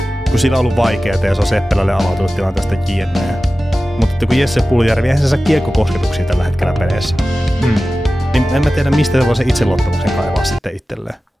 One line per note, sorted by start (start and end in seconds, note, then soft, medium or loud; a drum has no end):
0.00 0.25 G1 medium
0.00 0.29 C4 medium
0.00 0.26 F4 medium
0.00 0.27 A4 medium
0.00 1.09 A4 medium
0.00 0.27 F5 medium
0.26 1.09 F1 loud
0.26 0.40 C4 medium
0.26 0.72 D4 medium
0.26 0.72 F4 medium
0.26 0.72 A4 medium
0.26 0.72 F5 medium
0.26 kick medium
0.26 closed hi-hat medium
0.55 closed hi-hat medium
0.70 0.83 D4 medium
0.83 1.30 D4 medium
0.83 0.98 D4 medium
0.83 1.30 F4 medium
0.83 1.30 A4 medium
0.83 1.30 D5 medium
0.83 snare medium
0.83 closed hi-hat medium
1.13 1.67 F1 medium
1.13 closed hi-hat medium
1.28 1.41 F4 medium
1.41 1.87 D4 medium
1.41 1.87 F4 medium
1.41 1.69 G4 medium
1.41 1.88 A4 medium
1.41 1.88 F5 medium
1.41 kick medium
1.41 closed hi-hat medium
1.71 2.53 F1 medium
1.71 1.85 A4 medium
1.71 kick medium
1.71 closed hi-hat medium
1.99 2.45 D4 medium
1.99 2.45 F4 medium
1.99 2.46 A4 medium
1.99 2.46 F5 medium
1.99 snare medium
1.99 closed hi-hat medium
2.28 2.42 F4 medium
2.28 closed hi-hat medium
2.57 3.40 F1 loud
2.57 2.71 A#3 loud
2.57 3.03 D4 medium
2.57 3.03 F4 medium
2.57 3.03 A#4 medium
2.57 3.03 F5 medium
2.57 kick medium
2.57 closed hi-hat medium
2.86 closed hi-hat medium
3.01 3.14 C4 medium
3.15 3.29 C4 medium
3.15 3.61 D4 medium
3.15 3.61 F4 medium
3.15 3.61 A#4 medium
3.15 3.61 F5 medium
3.15 snare medium
3.15 closed hi-hat medium
3.44 3.98 F1 medium
3.44 kick medium
3.44 closed hi-hat medium
3.59 3.72 D4 medium
3.72 4.18 D4 medium
3.72 4.18 F4 medium
3.72 4.00 F4 medium
3.72 4.19 A#4 medium
3.72 4.19 F5 medium
3.72 kick medium
3.72 closed hi-hat medium
4.02 4.55 F1 medium
4.02 4.15 G4 medium
4.02 kick medium
4.02 closed hi-hat medium
4.29 4.59 D4 medium
4.29 4.59 F4 medium
4.29 4.71 G4 medium
4.29 4.58 A#4 medium
4.29 4.59 F5 medium
4.29 snare loud
4.29 closed hi-hat medium
4.59 4.86 F1 medium
4.59 5.28 D#4 medium
4.59 5.29 G4 medium
4.59 5.29 A#4 medium
4.59 5.29 F5 medium
4.59 kick medium
4.59 closed hi-hat medium
4.88 5.71 F1 medium
4.88 5.02 D4 medium
4.88 closed hi-hat medium
5.17 closed hi-hat medium
5.31 5.44 D#4 medium
5.45 5.91 D#4 medium
5.45 5.59 D#4 medium
5.45 5.91 G4 medium
5.45 5.91 A#4 medium
5.45 5.92 F5 medium
5.45 snare medium
5.45 closed hi-hat medium
5.75 6.28 F1 medium
5.75 kick medium
5.75 closed hi-hat medium
5.89 6.03 F4 medium
5.89 snare soft
6.02 6.49 D#4 medium
6.02 6.49 G4 medium
6.02 6.31 G4 medium
6.02 6.49 A#4 medium
6.02 6.49 G5 medium
6.02 kick medium
6.02 closed hi-hat loud
6.32 7.15 F1 medium
6.32 6.46 A4 medium
6.32 kick medium
6.32 closed hi-hat medium
6.60 7.06 D#4 medium
6.60 7.06 G4 medium
6.60 7.07 A#4 medium
6.60 7.07 F5 medium
6.60 high tom soft
6.76 mid tom medium
6.90 7.04 F4 medium
6.90 mid tom medium
7.04 floor tom medium
7.18 8.01 F1 loud
7.18 7.33 A3 loud
7.18 7.64 C4 medium
7.18 7.64 F4 medium
7.18 7.64 A4 medium
7.18 7.59 C5 medium
7.18 7.64 F5 medium
7.18 kick medium
7.18 crash medium
7.48 kick medium
7.48 closed hi-hat medium
7.62 7.75 C4 medium
7.62 8.05 A4 medium
7.62 closed hi-hat soft
7.76 8.22 C4 medium
7.76 7.90 C4 medium
7.76 8.22 F4 medium
7.76 8.22 A4 medium
7.76 8.22 F5 medium
7.76 snare loud
7.91 closed hi-hat soft
8.05 8.59 F1 medium
8.05 8.32 G4 medium
8.05 kick medium
8.05 closed hi-hat medium
8.20 8.34 D4 medium
8.20 closed hi-hat soft
8.34 8.80 C4 medium
8.34 8.80 F4 medium
8.34 8.62 F4 medium
8.34 8.80 A4 medium
8.34 8.61 A4 medium
8.34 8.80 D#5 medium
8.34 kick medium
8.34 closed hi-hat medium
8.49 closed hi-hat soft
8.63 9.21 F1 medium
8.63 8.77 G4 medium
8.63 8.93 C5 medium
8.63 kick medium
8.63 closed hi-hat medium
8.78 closed hi-hat soft
8.91 9.37 C4 medium
8.91 9.37 F4 medium
8.91 9.33 G4 medium
8.91 9.38 A4 medium
8.91 9.19 A4 medium
8.91 9.38 F5 medium
8.91 snare loud
9.07 closed hi-hat soft
9.20 9.48 G1 medium
9.20 9.29 G4 medium
9.20 closed hi-hat medium
9.36 closed hi-hat soft
9.49 10.32 F1 loud
9.49 9.63 C4 medium
9.49 9.95 D4 medium
9.49 9.95 F4 medium
9.49 9.77 F4 medium
9.49 9.95 A4 medium
9.49 9.95 F5 medium
9.49 kick loud
9.49 closed hi-hat medium
9.79 10.06 A4 medium
9.79 kick medium
9.79 closed hi-hat medium
9.93 10.06 D4 medium
9.93 closed hi-hat soft
10.07 10.53 D4 medium
10.07 10.21 D4 medium
10.07 10.53 F4 medium
10.07 10.36 G4 medium
10.07 10.53 A4 medium
10.07 10.53 F5 medium
10.07 snare loud
10.22 closed hi-hat soft
10.36 10.59 F1 medium
10.36 10.59 G4 medium
10.36 kick medium
10.36 closed hi-hat medium
10.51 10.59 F4 medium
10.51 snare soft
10.51 closed hi-hat soft